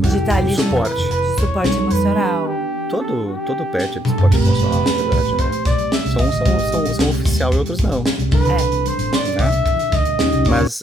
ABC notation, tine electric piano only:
X:1
M:4/4
L:1/8
Q:1/4=112
K:C
V:1 name="Tine electric piano"
[F,CEGA]6 [G,B,^DA]2 | [E,B,DG]8 | [F,A,CG]8 | [_E,_A,CG]6- [E,A,CG] [=E,CD=A]- |
[E,CDA]6 [F,_D_EG]2 |]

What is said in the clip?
né? de estar ali de suporte. junto, de suporte emocional. Todo todo pet é de suporte emocional, na verdade, né? Só uns são, são, são oficial e outros não, É. né? Uhum. Mas